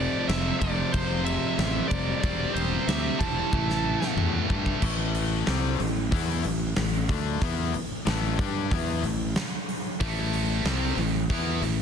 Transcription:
0.00 0.59 F2 medium
0.00 0.60 C3 medium
0.00 0.59 F3 loud
0.00 0.27 A3 medium
0.00 0.28 D5 medium
0.28 0.50 F1 medium
0.28 0.59 C4 medium
0.28 0.60 E5 medium
0.28 snare loud
0.28 ride loud
0.59 0.82 F1 medium
0.59 1.57 C3 medium
0.59 1.56 F3 medium
0.59 0.90 A3 medium
0.59 0.91 D5 medium
0.59 kick loud
0.59 ride medium
0.64 1.56 F2 medium
0.92 1.36 F1 loud
0.92 1.23 F3 medium
0.92 1.23 C5 medium
0.92 kick loud
0.92 ride loud
1.23 1.85 C4 medium
1.23 1.88 E5 loud
1.23 ride medium
1.58 1.80 A1 medium
1.58 2.21 F2 medium
1.58 2.21 C3 medium
1.58 snare loud
1.58 ride loud
1.62 2.23 F3 medium
1.88 2.12 F1 medium
1.88 2.50 G3 medium
1.88 2.56 D5 medium
1.88 kick medium
1.88 ride medium
2.22 2.45 E1 loud
2.22 3.18 C3 medium
2.22 3.19 G3 loud
2.22 3.18 C4 loud
2.22 kick loud
2.22 ride loud
2.53 2.76 E1 medium
2.53 2.84 G3 medium
2.53 2.88 C5 medium
2.53 ride medium
2.85 3.09 D2 medium
2.85 3.16 C4 medium
2.85 3.21 E5 medium
2.85 ride loud
2.89 snare loud
3.18 3.42 E1 loud
3.18 3.51 G3 medium
3.18 3.50 C4 medium
3.18 4.12 E4 medium
3.18 4.13 A5 loud
3.18 kick loud
3.18 ride medium
3.23 3.51 C3 medium
3.52 3.96 A1 loud
3.52 4.48 A2 medium
3.52 4.49 E3 medium
3.52 4.47 A3 loud
3.52 kick loud
3.52 high tom medium
3.70 snare medium
4.02 snare medium
4.16 4.38 E2 medium
4.16 mid tom medium
4.48 4.71 G2 medium
4.48 4.81 A2 medium
4.48 4.81 E3 medium
4.48 4.80 A3 medium
4.48 kick loud
4.66 kick loud
4.82 5.43 A1 loud
4.82 5.46 A2 loud
4.82 5.47 E3 medium
4.82 5.47 A3 loud
4.82 kick loud
4.82 crash loud
5.15 open hi-hat medium
5.47 5.77 C2 medium
5.47 5.79 C3 medium
5.47 5.79 G3 medium
5.47 5.79 C4 loud
5.47 snare loud
5.47 open hi-hat medium
5.80 6.10 A1 medium
5.80 6.06 A2 medium
5.80 6.06 E3 medium
5.80 open hi-hat medium
6.11 6.42 E2 loud
6.11 6.43 E3 loud
6.11 6.44 B3 loud
6.11 6.44 E4 loud
6.11 kick loud
6.11 open hi-hat medium
6.44 6.75 A1 medium
6.44 6.70 A2 medium
6.44 6.71 E3 medium
6.44 open hi-hat medium
6.76 7.07 A1 medium
6.76 7.03 A2 medium
6.76 7.03 E3 medium
6.76 snare loud
6.76 open hi-hat medium
7.09 7.39 D2 medium
7.09 7.41 D3 loud
7.09 7.41 A3 loud
7.09 7.41 D4 loud
7.09 kick loud
7.09 open hi-hat medium
7.42 7.72 E2 loud
7.42 7.73 E3 medium
7.42 7.74 B3 loud
7.42 7.74 E4 loud
7.42 kick loud
7.42 open hi-hat medium
7.74 muted overdriven electric guitar stroke medium
7.74 muted fingered electric bass stroke soft
7.74 open hi-hat medium
8.06 8.37 A1 medium
8.06 8.38 A2 medium
8.06 8.38 E3 loud
8.06 8.38 A3 medium
8.06 snare loud
8.06 open hi-hat medium
8.39 8.69 G2 loud
8.39 8.70 G3 medium
8.39 8.71 D4 loud
8.39 8.71 G4 loud
8.39 kick loud
8.39 open hi-hat medium
8.71 9.02 E2 loud
8.71 9.03 E3 medium
8.71 9.03 B3 medium
8.71 9.03 E4 loud
8.71 kick loud
8.71 open hi-hat medium
9.03 9.34 A1 medium
9.03 9.30 A2 medium
9.03 9.30 E3 medium
9.03 open hi-hat medium
9.36 snare loud
9.36 open hi-hat medium
9.69 open hi-hat medium
10.00 10.62 A1 loud
10.00 10.64 A2 medium
10.00 10.65 E3 loud
10.00 10.65 A3 loud
10.00 kick loud
10.00 open hi-hat medium
10.33 open hi-hat medium
10.64 10.95 C2 medium
10.64 10.97 C3 medium
10.64 10.98 G3 loud
10.64 10.98 C4 loud
10.64 snare loud
10.64 open hi-hat medium
10.97 11.28 A1 medium
10.97 11.24 A2 medium
10.97 11.24 E3 medium
10.97 open hi-hat medium
11.30 11.60 E2 loud
11.30 11.62 E3 loud
11.30 11.62 B3 loud
11.30 11.62 E4 loud
11.30 kick loud
11.30 open hi-hat medium
11.62 11.81 A1 medium
11.62 11.81 A2 medium
11.62 11.81 E3 medium
11.62 open hi-hat medium

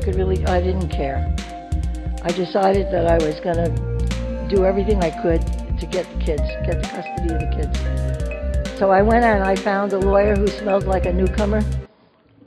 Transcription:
0.00 0.87 D#2 medium
0.00 2.74 D#4 medium
0.00 0.17 A4 medium
0.00 0.49 A#4 loud
0.00 8.14 C5 medium
0.00 0.43 D5 medium
0.00 3.55 F5 medium
0.00 closed hi-hat medium
0.13 kick loud
0.13 closed hi-hat soft
0.36 3.39 G5 medium
0.36 kick soft
0.36 closed hi-hat medium
0.41 kick medium
0.47 0.92 C5 medium
0.47 kick medium
0.47 snare loud
0.47 closed hi-hat medium
0.53 kick medium
0.81 closed hi-hat medium
0.92 1.57 F5 loud
0.92 kick loud
0.92 closed hi-hat medium
1.15 1.23 D#2 medium
1.27 1.34 D#2 loud
1.27 kick loud
1.38 snare loud
1.38 closed hi-hat medium
1.49 closed hi-hat soft
1.72 1.80 D#2 medium
1.72 kick loud
1.72 closed hi-hat medium
1.83 kick loud
1.83 closed hi-hat medium
1.95 closed hi-hat soft
2.06 kick loud
2.18 closed hi-hat medium
2.29 snare loud
2.29 closed hi-hat medium
2.63 closed hi-hat medium
2.74 2.82 A#1 medium
2.74 7.43 A#3 medium
2.74 3.17 D5 loud
2.74 kick loud
2.74 closed hi-hat medium
2.88 6.38 A5 medium
2.97 3.05 A#1 medium
3.08 3.16 A#1 loud
3.08 kick loud
3.08 closed hi-hat medium
3.20 3.62 C5 medium
3.20 snare loud
3.20 closed hi-hat medium
3.31 closed hi-hat soft
3.47 6.38 D5 medium
3.54 3.62 A#1 loud
3.54 kick loud
3.54 closed hi-hat medium
3.65 4.51 A#1 medium
3.65 4.08 A#4 loud
3.65 closed hi-hat medium
3.77 kick loud
3.77 closed hi-hat soft
3.99 kick loud
3.99 closed hi-hat soft
4.07 4.58 C5 loud
4.07 snare loud
4.07 closed hi-hat soft
4.11 closed hi-hat medium
4.15 closed hi-hat soft
4.56 5.24 F5 loud
4.56 kick loud
4.56 closed hi-hat medium
4.79 4.87 A#1 medium
4.90 4.98 A#1 loud
4.90 kick loud
4.90 closed hi-hat medium
5.02 snare loud
5.02 closed hi-hat medium
5.13 closed hi-hat soft
5.30 kick loud
5.36 5.44 A#1 loud
5.36 closed hi-hat soft
5.41 closed hi-hat soft
5.47 kick loud
5.47 closed hi-hat medium
5.53 closed hi-hat soft
5.59 closed hi-hat soft
5.70 5.78 F1 medium
5.70 kick loud
5.81 closed hi-hat soft
5.93 snare loud
5.93 closed hi-hat medium
6.04 closed hi-hat soft
6.15 6.31 A#1 medium
6.27 closed hi-hat soft
6.38 6.46 C2 medium
6.38 11.86 C4 medium
6.38 6.42 D#5 medium
6.38 6.85 D#5 loud
6.38 kick loud
6.38 closed hi-hat medium
6.49 6.59 C5 medium
6.49 claves medium
6.56 11.86 A#4 medium
6.61 6.69 C2 medium
6.61 11.86 G4 medium
6.72 6.80 C2 medium
6.72 6.76 A#4 medium
6.72 kick medium
6.72 closed hi-hat soft
6.72 claves medium
6.76 kick medium
6.80 7.30 G5 loud
6.80 kick medium
6.80 snare loud
6.80 closed hi-hat medium
6.95 7.01 D#5 medium
6.95 closed hi-hat soft
7.06 claves medium
7.18 7.25 C2 loud
7.18 7.22 C5 medium
7.18 kick loud
7.18 closed hi-hat medium
7.29 8.14 C2 loud
7.29 7.39 A#4 loud
7.29 7.74 F5 loud
7.29 closed hi-hat medium
7.40 kick loud
7.40 closed hi-hat soft
7.40 claves medium
7.63 kick loud
7.63 closed hi-hat soft
7.74 7.78 D#5 medium
7.74 8.17 D#5 medium
7.74 snare loud
7.74 open hi-hat medium
7.86 7.96 C5 loud
7.97 open hi-hat medium
8.08 8.12 A#4 medium
8.08 closed hi-hat soft
8.14 closed hi-hat soft
8.20 8.67 D5 loud
8.20 kick loud
8.20 closed hi-hat medium
8.26 closed hi-hat soft
8.31 8.38 D#5 medium
8.31 claves medium
8.43 8.50 C2 medium
8.54 8.62 C2 loud
8.54 8.58 C5 medium
8.54 kick loud
8.54 closed hi-hat soft
8.65 8.75 A#4 medium
8.65 9.34 C5 medium
8.65 snare loud
8.65 closed hi-hat medium
8.77 closed hi-hat soft
8.99 9.07 C2 loud
8.99 kick loud
9.11 9.15 D#5 medium
9.11 kick loud
9.11 closed hi-hat medium
9.22 9.32 C5 loud
9.22 open hi-hat medium
9.33 kick medium
9.45 9.49 A#4 medium
9.45 open hi-hat medium
9.45 claves medium
9.56 snare loud
9.56 closed hi-hat medium
9.67 9.74 D#5 medium
9.90 9.94 C5 medium
9.90 closed hi-hat soft
10.01 10.10 C2 loud
10.01 10.12 A#4 loud
10.01 10.49 D5 loud
10.01 kick loud
10.01 closed hi-hat medium
10.13 claves soft
10.21 10.32 C2 medium
10.21 claves soft
10.28 claves medium
10.36 10.44 C2 loud
10.36 kick loud
10.36 closed hi-hat medium
10.36 claves medium
10.47 10.92 C5 loud
10.47 10.51 D#5 medium
10.47 snare loud
10.47 closed hi-hat medium
10.58 10.68 C5 loud
10.58 closed hi-hat soft
10.70 claves medium
10.81 10.89 C2 loud
10.81 10.85 A#4 medium
10.81 kick loud
10.81 closed hi-hat medium
10.92 11.78 C2 medium
10.92 11.79 C5 loud
10.92 closed hi-hat medium
11.04 11.11 D#5 medium
11.04 kick loud
11.04 closed hi-hat soft
11.04 claves medium
11.27 11.31 C5 medium
11.27 kick loud
11.27 closed hi-hat soft
11.27 claves medium
11.38 11.48 A#4 medium
11.38 snare loud
11.38 open hi-hat medium
11.61 open hi-hat medium
11.72 closed hi-hat medium

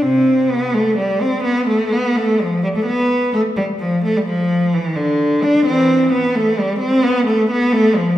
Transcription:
0.02 0.47 C3 medium
0.02 0.50 C4 medium
0.50 0.74 B3 medium
0.74 0.98 A3 medium
0.97 1.21 G3 medium
1.21 1.45 C4 medium
1.44 1.67 B3 medium
1.68 1.91 A3 medium
1.92 2.15 B3 medium
2.16 2.39 A3 medium
2.41 2.63 F3 medium
2.63 2.68 G3 medium
2.76 2.86 A3 medium
2.86 3.32 B3 medium
3.33 3.41 A3 medium
3.57 3.65 G3 medium
3.79 4.02 F3 medium
4.03 4.14 A3 medium
4.17 4.27 G3 medium
4.26 4.71 F3 medium
4.73 4.96 E3 medium
4.95 5.42 D3 medium
5.43 5.66 D4 medium
5.66 6.10 E3 medium
5.66 6.12 C4 medium
6.13 6.35 B3 medium
6.35 6.58 A3 medium
6.58 6.81 G3 medium
6.80 7.03 C4 medium
7.03 7.27 B3 medium
7.27 7.50 A3 medium
7.51 7.73 B3 medium
7.73 7.95 A3 medium
7.95 8.18 F3 medium

